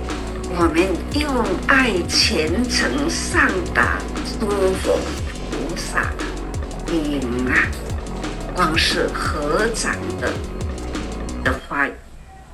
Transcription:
Already playing: synth drone D3 F#3 B3 F#4
0.03 snare
0.10 wobble bass A1, snare, closed hi-hat
0.19 snare, closed hi-hat
0.27 closed hi-hat
0.36 cross-stick
0.43 wobble bass B1, closed hi-hat
0.60 kick, closed hi-hat
0.69 cross-stick, closed hi-hat
0.78 snare, closed hi-hat
0.86 closed hi-hat
0.95 closed hi-hat
1.11 kick, closed hi-hat
1.20 cross-stick, snare
1.29 wobble bass A1, closed hi-hat
1.37 closed hi-hat
1.45 wobble bass A1, snare, closed hi-hat
1.54 closed hi-hat
1.62 closed hi-hat
1.71 cross-stick
1.79 wobble bass F#1, closed hi-hat
1.88 snare
1.97 wobble bass D2, closed hi-hat
2.05 kick, closed hi-hat
2.13 snare, closed hi-hat
2.22 kick, snare, closed hi-hat
2.30 closed hi-hat
2.47 wobble bass B1, kick, closed hi-hat
2.56 cross-stick, snare
2.64 wobble bass B1, closed hi-hat
2.73 snare
2.81 wobble bass A1, snare, closed hi-hat
2.90 snare, closed hi-hat
2.98 closed hi-hat
3.07 cross-stick
3.15 wobble bass B1, closed hi-hat
3.32 kick, snare, closed hi-hat
3.41 cross-stick, closed hi-hat
3.49 snare, closed hi-hat
3.57 closed hi-hat
3.66 closed hi-hat
3.83 kick, closed hi-hat
3.91 cross-stick, snare
3.99 wobble bass A1, snare, closed hi-hat
4.08 snare, closed hi-hat
4.17 wobble bass A1, snare, closed hi-hat
4.25 snare, closed hi-hat
4.34 snare, closed hi-hat
4.42 cross-stick, closed hi-hat
4.50 wobble bass B1, snare, closed hi-hat, reverse cymbal
4.59 snare
4.62 snare
4.68 closed hi-hat
4.73 kick, snare, closed hi-hat
4.85 snare, closed hi-hat
4.93 snare, closed hi-hat
4.96 snare
5.01 wobble bass C#2, snare, closed hi-hat
5.06 snare, closed hi-hat
5.10 snare, closed hi-hat
5.18 wobble bass F#1, synth drone C#3 F#3 A3 F#4, kick, closed hi-hat, crash
5.27 cross-stick, snare
5.35 wobble bass F#1, closed hi-hat
5.44 snare
5.52 wobble bass E1, snare, closed hi-hat
5.61 snare, closed hi-hat
5.69 closed hi-hat
5.78 cross-stick
5.86 wobble bass F#1, closed hi-hat
6.03 kick, closed hi-hat
6.12 cross-stick, closed hi-hat
6.20 snare, closed hi-hat
6.29 closed hi-hat
6.36 closed hi-hat
6.54 kick, closed hi-hat
6.62 cross-stick, snare
6.71 wobble bass E1, closed hi-hat
6.79 closed hi-hat
6.88 wobble bass E1, snare, closed hi-hat
6.96 closed hi-hat
7.04 closed hi-hat
7.13 cross-stick
7.22 wobble bass C#2, closed hi-hat
7.31 snare
7.39 wobble bass A1, closed hi-hat
7.47 kick, closed hi-hat
7.55 snare, closed hi-hat
7.64 kick, snare, closed hi-hat
7.73 closed hi-hat
7.90 wobble bass F#1, kick, closed hi-hat
7.98 cross-stick, snare
8.06 wobble bass F#1, closed hi-hat
8.15 snare
8.23 wobble bass E1, snare, closed hi-hat
8.32 snare, closed hi-hat
8.41 closed hi-hat
8.49 cross-stick
8.57 wobble bass F#1, closed hi-hat
8.74 kick, closed hi-hat
8.83 cross-stick, closed hi-hat
8.91 snare, closed hi-hat
9.00 closed hi-hat
9.08 closed hi-hat
9.25 kick, closed hi-hat
9.33 cross-stick, snare
9.42 wobble bass E1, snare, closed hi-hat
9.51 closed hi-hat
9.59 wobble bass E1, snare, closed hi-hat
9.67 closed hi-hat
9.76 closed hi-hat
9.85 cross-stick
9.93 wobble bass F#2, closed hi-hat
10.01 snare
10.10 closed hi-hat
10.18 kick, snare, closed hi-hat
10.26 snare, closed hi-hat
10.35 kick, snare, closed hi-hat
10.44 wobble bass F#1, closed hi-hat
10.61 wobble bass B1, synth drone D3 B3, kick, closed hi-hat
10.69 cross-stick, snare
10.78 wobble bass B1, closed hi-hat
10.86 snare
10.94 wobble bass A1, snare, closed hi-hat
11.03 snare, closed hi-hat
11.12 closed hi-hat
11.20 cross-stick
11.29 wobble bass B1, closed hi-hat
11.46 kick, closed hi-hat
11.54 cross-stick, closed hi-hat

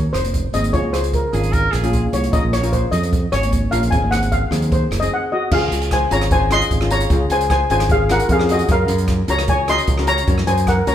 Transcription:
Already playing: steel pan C#5
0.13 fingered electric bass F1, steel pan C5, cross-stick, closed hi-hat
0.24 closed hi-hat, high conga
0.34 kick, closed hi-hat
0.53 fingered electric bass G#1, steel pan C4 D#4 G#4 D#5, closed hi-hat, high conga, low conga
0.64 closed hi-hat
0.73 fingered electric bass C#2, steel pan C#4 F4 G#4 C#5, kick, closed hi-hat
0.83 fingered electric bass C#2, high conga
0.93 steel pan C5, cross-stick, closed hi-hat
1.04 closed hi-hat
1.13 steel pan A#4, kick, closed hi-hat
1.33 fingered electric bass G#1, steel pan C#4 F4 G#4, trumpet G#4, closed hi-hat, low conga
1.43 closed hi-hat
1.53 trumpet A#4, kick, closed hi-hat
1.72 fingered electric bass A#1, trumpet G#4, cross-stick, closed hi-hat
1.83 steel pan C#4 F4 G#4, closed hi-hat, high conga
1.93 kick, closed hi-hat
2.13 fingered electric bass C2, steel pan C#5, closed hi-hat, high conga, low conga
2.24 closed hi-hat
2.32 fingered electric bass A#1, steel pan C#4 F4 A#4 D#5, kick, closed hi-hat
2.43 fingered electric bass A#1, high conga
2.53 steel pan C#5, cross-stick, closed hi-hat
2.62 steel pan C#4 F4 A#4, closed hi-hat
2.73 steel pan C5, kick, closed hi-hat
2.91 fingered electric bass F2, steel pan D#5, closed hi-hat, low conga
3.03 closed hi-hat
3.13 kick, closed hi-hat
3.32 fingered electric bass G#1, steel pan C#5, cross-stick, closed hi-hat
3.42 closed hi-hat, high conga
3.52 kick, closed hi-hat
3.71 fingered electric bass A#1, steel pan C#4 F4 A#4 F5, closed hi-hat, high conga, low conga
3.83 closed hi-hat
3.91 fingered electric bass G#1, steel pan C4 D#4 G#4 G#5, kick, closed hi-hat
4.02 fingered electric bass G#1, high conga
4.11 steel pan F#5, cross-stick, closed hi-hat
4.23 closed hi-hat
4.32 steel pan F5, kick, closed hi-hat
4.51 fingered electric bass D#2, steel pan C4 D#4 G#4, cross-stick, closed hi-hat, low conga
4.62 closed hi-hat
4.72 steel pan C5, kick, closed hi-hat
4.91 fingered electric bass F#1, cross-stick, closed hi-hat
5.00 steel pan C4 D#4 G#4 D#5, closed hi-hat, high conga
5.14 steel pan F#5
5.32 steel pan F#4 D#5
5.51 fingered electric bass C#2, steel pan C#4 F4 G#4 F5, kick, crash
5.71 fingered electric bass C#2, closed hi-hat
5.82 closed hi-hat
5.91 steel pan C5 G#5, kick, cross-stick, closed hi-hat
6.11 fingered electric bass G#1, steel pan C#4 F4 G#4 C#5 A#5, closed hi-hat
6.21 cross-stick, closed hi-hat
6.31 steel pan C5 G#5, kick, closed hi-hat
6.50 steel pan C#4 F4 G#4 D#5 C6, cross-stick, closed hi-hat
6.61 closed hi-hat
6.71 fingered electric bass G#1, kick, closed hi-hat
6.81 steel pan C#4 F4 G#4, cross-stick
6.90 steel pan C#5 A#5, closed hi-hat
7.00 closed hi-hat
7.10 fingered electric bass C#2, steel pan C#4 F4 G#4, kick, closed hi-hat
7.30 fingered electric bass C#2, steel pan C5 G#5, closed hi-hat
7.41 closed hi-hat
7.50 steel pan C5 G#5, kick, cross-stick, closed hi-hat
7.70 fingered electric bass G#1, steel pan C#4 F4 G#4 C5 G#5, closed hi-hat
7.80 cross-stick, closed hi-hat
7.89 steel pan G#4 F5, kick, closed hi-hat
8.09 steel pan C#4 F4 A#4 F#5, cross-stick, closed hi-hat
8.20 closed hi-hat
8.29 fingered electric bass F2, steel pan G#4 F5, kick, closed hi-hat
8.39 steel pan C#4 F4 G#4, cross-stick
8.49 steel pan F#4 D#5, closed hi-hat
8.59 closed hi-hat
8.68 fingered electric bass F#2, steel pan C#4 F#4 A#4 F5, kick, closed hi-hat
8.88 fingered electric bass F#2, closed hi-hat
8.98 closed hi-hat
9.08 kick, cross-stick, closed hi-hat
9.28 fingered electric bass C#2, steel pan C#4 F#4 A#4 C#5 A#5, closed hi-hat
9.38 cross-stick, closed hi-hat
9.48 steel pan C#5 G#5, kick, closed hi-hat
9.68 steel pan C#4 F#4 A#4 D#5 C6, cross-stick, closed hi-hat
9.78 closed hi-hat
9.87 fingered electric bass C#2, kick, closed hi-hat
9.98 steel pan C#4 F#4 A#4, cross-stick
10.07 steel pan C#5 A#5, closed hi-hat
10.18 closed hi-hat
10.27 fingered electric bass F#2, steel pan C#4 F#4 C#5, kick, closed hi-hat
10.38 cross-stick
10.47 fingered electric bass F#2, steel pan C5 G#5, closed hi-hat
10.58 closed hi-hat
10.67 steel pan A#4 F#5, kick, cross-stick, closed hi-hat
10.87 fingered electric bass C#2, steel pan C#4 F#4 A#4 C#5 A#5, closed hi-hat

